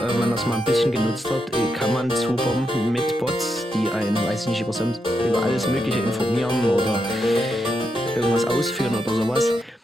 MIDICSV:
0, 0, Header, 1, 2, 480
1, 0, Start_track
1, 0, Tempo, 582524
1, 1257, Time_signature, 6, 3, 24, 8
1, 4627, Tempo, 575264
1, 7965, End_track
2, 0, Start_track
2, 0, Title_t, "Harpsichord"
2, 0, Program_c, 0, 6
2, 72, Note_on_c, 0, 43, 62
2, 72, Note_on_c, 0, 74, 64
2, 77, Note_on_c, 0, 58, 77
2, 181, Note_on_c, 0, 75, 64
2, 185, Note_off_c, 0, 74, 0
2, 218, Note_off_c, 0, 43, 0
2, 221, Note_off_c, 0, 58, 0
2, 299, Note_off_c, 0, 75, 0
2, 301, Note_on_c, 0, 60, 72
2, 303, Note_on_c, 0, 44, 65
2, 303, Note_on_c, 0, 77, 67
2, 420, Note_off_c, 0, 77, 0
2, 431, Note_on_c, 0, 79, 64
2, 450, Note_off_c, 0, 60, 0
2, 451, Note_off_c, 0, 44, 0
2, 543, Note_off_c, 0, 79, 0
2, 545, Note_on_c, 0, 77, 69
2, 547, Note_on_c, 0, 46, 71
2, 550, Note_on_c, 0, 62, 83
2, 694, Note_off_c, 0, 46, 0
2, 696, Note_off_c, 0, 62, 0
2, 787, Note_on_c, 0, 48, 63
2, 790, Note_on_c, 0, 63, 74
2, 933, Note_off_c, 0, 48, 0
2, 935, Note_off_c, 0, 63, 0
2, 1028, Note_on_c, 0, 50, 69
2, 1029, Note_on_c, 0, 65, 82
2, 1172, Note_off_c, 0, 50, 0
2, 1173, Note_off_c, 0, 65, 0
2, 1236, Note_off_c, 0, 77, 0
2, 1260, Note_on_c, 0, 51, 72
2, 1260, Note_on_c, 0, 67, 75
2, 1261, Note_on_c, 0, 58, 89
2, 1262, Note_on_c, 0, 79, 73
2, 1405, Note_off_c, 0, 67, 0
2, 1406, Note_off_c, 0, 51, 0
2, 1406, Note_off_c, 0, 58, 0
2, 1490, Note_on_c, 0, 48, 75
2, 1493, Note_on_c, 0, 69, 71
2, 1496, Note_on_c, 0, 60, 83
2, 1638, Note_off_c, 0, 48, 0
2, 1640, Note_off_c, 0, 69, 0
2, 1642, Note_off_c, 0, 60, 0
2, 1729, Note_on_c, 0, 62, 85
2, 1731, Note_on_c, 0, 70, 74
2, 1732, Note_on_c, 0, 46, 83
2, 1877, Note_off_c, 0, 62, 0
2, 1879, Note_off_c, 0, 70, 0
2, 1880, Note_off_c, 0, 46, 0
2, 1960, Note_on_c, 0, 63, 87
2, 1962, Note_on_c, 0, 48, 69
2, 1966, Note_on_c, 0, 67, 74
2, 2112, Note_off_c, 0, 63, 0
2, 2113, Note_off_c, 0, 48, 0
2, 2208, Note_on_c, 0, 50, 64
2, 2213, Note_on_c, 0, 65, 70
2, 2358, Note_off_c, 0, 50, 0
2, 2361, Note_off_c, 0, 65, 0
2, 2440, Note_off_c, 0, 67, 0
2, 2450, Note_on_c, 0, 67, 74
2, 2455, Note_on_c, 0, 51, 64
2, 2600, Note_off_c, 0, 67, 0
2, 2604, Note_off_c, 0, 51, 0
2, 2663, Note_off_c, 0, 79, 0
2, 2695, Note_on_c, 0, 77, 60
2, 2696, Note_on_c, 0, 65, 66
2, 2696, Note_on_c, 0, 70, 57
2, 2697, Note_on_c, 0, 53, 66
2, 2807, Note_on_c, 0, 63, 53
2, 2813, Note_off_c, 0, 65, 0
2, 2929, Note_off_c, 0, 63, 0
2, 2935, Note_on_c, 0, 62, 60
2, 3054, Note_off_c, 0, 62, 0
2, 3061, Note_on_c, 0, 60, 62
2, 3174, Note_on_c, 0, 65, 67
2, 3177, Note_off_c, 0, 60, 0
2, 3294, Note_off_c, 0, 65, 0
2, 3308, Note_on_c, 0, 63, 46
2, 3401, Note_off_c, 0, 70, 0
2, 3401, Note_off_c, 0, 77, 0
2, 3402, Note_off_c, 0, 53, 0
2, 3422, Note_off_c, 0, 63, 0
2, 3423, Note_on_c, 0, 53, 57
2, 3424, Note_on_c, 0, 62, 62
2, 3427, Note_on_c, 0, 65, 55
2, 3431, Note_on_c, 0, 77, 61
2, 3573, Note_off_c, 0, 62, 0
2, 3682, Note_on_c, 0, 60, 53
2, 3827, Note_off_c, 0, 60, 0
2, 3915, Note_on_c, 0, 63, 52
2, 4062, Note_off_c, 0, 63, 0
2, 4128, Note_off_c, 0, 53, 0
2, 4130, Note_off_c, 0, 65, 0
2, 4132, Note_off_c, 0, 77, 0
2, 4159, Note_on_c, 0, 62, 62
2, 4160, Note_on_c, 0, 41, 67
2, 4164, Note_on_c, 0, 70, 78
2, 4271, Note_off_c, 0, 41, 0
2, 4278, Note_on_c, 0, 46, 66
2, 4308, Note_off_c, 0, 70, 0
2, 4390, Note_off_c, 0, 46, 0
2, 4400, Note_on_c, 0, 45, 64
2, 4400, Note_on_c, 0, 72, 88
2, 4511, Note_off_c, 0, 45, 0
2, 4513, Note_on_c, 0, 43, 64
2, 4545, Note_off_c, 0, 72, 0
2, 4627, Note_off_c, 0, 43, 0
2, 4639, Note_on_c, 0, 74, 85
2, 4642, Note_on_c, 0, 41, 77
2, 4752, Note_off_c, 0, 41, 0
2, 4752, Note_on_c, 0, 45, 65
2, 4785, Note_off_c, 0, 74, 0
2, 4867, Note_off_c, 0, 45, 0
2, 4873, Note_on_c, 0, 75, 93
2, 4876, Note_on_c, 0, 43, 74
2, 4990, Note_off_c, 0, 43, 0
2, 4999, Note_on_c, 0, 45, 72
2, 5021, Note_off_c, 0, 75, 0
2, 5112, Note_off_c, 0, 45, 0
2, 5113, Note_on_c, 0, 77, 72
2, 5114, Note_on_c, 0, 46, 61
2, 5230, Note_off_c, 0, 46, 0
2, 5244, Note_on_c, 0, 50, 72
2, 5262, Note_off_c, 0, 77, 0
2, 5355, Note_off_c, 0, 50, 0
2, 5361, Note_on_c, 0, 79, 86
2, 5362, Note_on_c, 0, 48, 72
2, 5471, Note_on_c, 0, 46, 72
2, 5474, Note_off_c, 0, 48, 0
2, 5508, Note_off_c, 0, 79, 0
2, 5565, Note_off_c, 0, 62, 0
2, 5588, Note_off_c, 0, 46, 0
2, 5600, Note_on_c, 0, 60, 64
2, 5601, Note_on_c, 0, 77, 81
2, 5602, Note_on_c, 0, 45, 68
2, 5664, Note_off_c, 0, 77, 0
2, 5670, Note_on_c, 0, 79, 75
2, 5714, Note_off_c, 0, 45, 0
2, 5730, Note_on_c, 0, 43, 71
2, 5732, Note_off_c, 0, 79, 0
2, 5736, Note_on_c, 0, 77, 72
2, 5798, Note_off_c, 0, 77, 0
2, 5818, Note_on_c, 0, 79, 84
2, 5838, Note_off_c, 0, 43, 0
2, 5856, Note_on_c, 0, 45, 69
2, 5866, Note_on_c, 0, 77, 85
2, 5872, Note_off_c, 0, 79, 0
2, 5961, Note_off_c, 0, 45, 0
2, 5967, Note_on_c, 0, 46, 62
2, 6069, Note_off_c, 0, 77, 0
2, 6076, Note_off_c, 0, 46, 0
2, 6076, Note_on_c, 0, 75, 80
2, 6083, Note_on_c, 0, 48, 72
2, 6194, Note_off_c, 0, 48, 0
2, 6210, Note_on_c, 0, 45, 64
2, 6224, Note_off_c, 0, 75, 0
2, 6295, Note_off_c, 0, 60, 0
2, 6318, Note_off_c, 0, 45, 0
2, 6325, Note_on_c, 0, 46, 79
2, 6325, Note_on_c, 0, 74, 90
2, 6331, Note_on_c, 0, 62, 69
2, 6438, Note_off_c, 0, 62, 0
2, 6451, Note_on_c, 0, 63, 74
2, 6470, Note_off_c, 0, 46, 0
2, 6558, Note_off_c, 0, 63, 0
2, 6576, Note_on_c, 0, 65, 69
2, 6578, Note_on_c, 0, 48, 67
2, 6678, Note_on_c, 0, 69, 75
2, 6680, Note_off_c, 0, 65, 0
2, 6718, Note_off_c, 0, 48, 0
2, 6791, Note_off_c, 0, 69, 0
2, 6802, Note_on_c, 0, 67, 67
2, 6804, Note_on_c, 0, 46, 66
2, 6913, Note_off_c, 0, 67, 0
2, 6915, Note_on_c, 0, 65, 69
2, 6948, Note_off_c, 0, 46, 0
2, 7015, Note_off_c, 0, 74, 0
2, 7029, Note_off_c, 0, 65, 0
2, 7032, Note_on_c, 0, 69, 84
2, 7035, Note_on_c, 0, 72, 75
2, 7036, Note_on_c, 0, 53, 97
2, 7149, Note_off_c, 0, 72, 0
2, 7164, Note_on_c, 0, 77, 76
2, 7183, Note_off_c, 0, 53, 0
2, 7273, Note_off_c, 0, 77, 0
2, 7275, Note_on_c, 0, 55, 80
2, 7279, Note_on_c, 0, 76, 76
2, 7391, Note_off_c, 0, 76, 0
2, 7397, Note_on_c, 0, 74, 69
2, 7422, Note_off_c, 0, 55, 0
2, 7509, Note_off_c, 0, 74, 0
2, 7518, Note_on_c, 0, 57, 96
2, 7518, Note_on_c, 0, 72, 82
2, 7630, Note_off_c, 0, 72, 0
2, 7630, Note_on_c, 0, 76, 68
2, 7664, Note_off_c, 0, 57, 0
2, 7728, Note_off_c, 0, 69, 0
2, 7745, Note_on_c, 0, 58, 98
2, 7746, Note_off_c, 0, 76, 0
2, 7748, Note_on_c, 0, 70, 75
2, 7749, Note_on_c, 0, 74, 77
2, 7865, Note_off_c, 0, 74, 0
2, 7870, Note_on_c, 0, 76, 78
2, 7895, Note_off_c, 0, 58, 0
2, 7897, Note_off_c, 0, 70, 0
2, 7965, Note_off_c, 0, 76, 0
2, 7965, End_track
0, 0, End_of_file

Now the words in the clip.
Äh, wenn das mal ein bisschen genutzt hat, äh, kann man zubomben mit Bots, die ein, weiß ich nicht, über, über alles Mögliche informieren oder irgendwas ausführen oder sowas.